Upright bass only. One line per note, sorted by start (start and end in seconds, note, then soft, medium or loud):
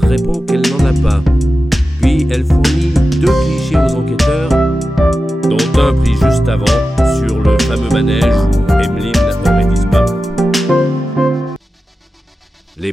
0.03 0.14 A#1 medium
0.79 1.16 D2 loud
1.27 1.61 C2 medium
1.72 2.92 D2 medium
2.96 3.20 D2 medium
3.27 3.74 C2 loud
3.74 4.09 A#1 medium
4.20 4.43 C2 medium
4.51 4.87 C2 loud
4.98 5.09 D2 medium
5.74 6.10 C2 loud
6.21 6.56 A#1 medium
6.67 7.87 C2 medium
7.91 8.14 C2 medium
8.22 8.58 G1 loud
8.69 9.04 F1 medium
9.15 9.38 G1 medium
9.45 9.82 G1 loud
9.93 10.04 A#1 medium